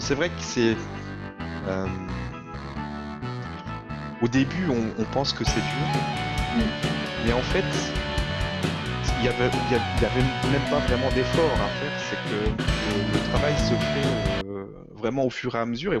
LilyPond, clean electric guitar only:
\new Staff \with { instrumentName = "Clean electric guitar" } { \time 4/4 \key d \lydian \tempo 4 = 133 <a b e' a'>8 <b e' a'>8 <a b e' a'>8 <g b d' g'>8 <g b d' g'>8 <b d' g'>8 <g b d' g'>8 <b d' g'>8 | <e b e' gis'>8 <b e' gis'>8 <e b e' gis'>4 <d fis a d' a'>8 <a d' a'>8 <fis a d' a'>8 <a d' a'>8 | <a b e' a'>8 <b e' a'>8 <a b e' a'>8 <g b d' g'>8 <g b d' g'>8 <b d' g'>8 <a b e' a'>8 <b e' a'>8 | <d fis a d' fis'>8 <a d' fis'>8 <d fis a d' fis'>8 <a d' fis'>8 <d fis a d' fis'>8 <a d' fis'>8 <fis a d' fis'>8 <a d' fis'>8 |
<d fis a d' fis'>8 <a d' fis'>8 <d fis a d' fis'>8 <a d' fis'>8 <d fis a d' fis'>8 <a d' fis'>8 <fis a d' fis'>8 <b, fis b dis' fis'>8 | r1 | r1 | r1 | }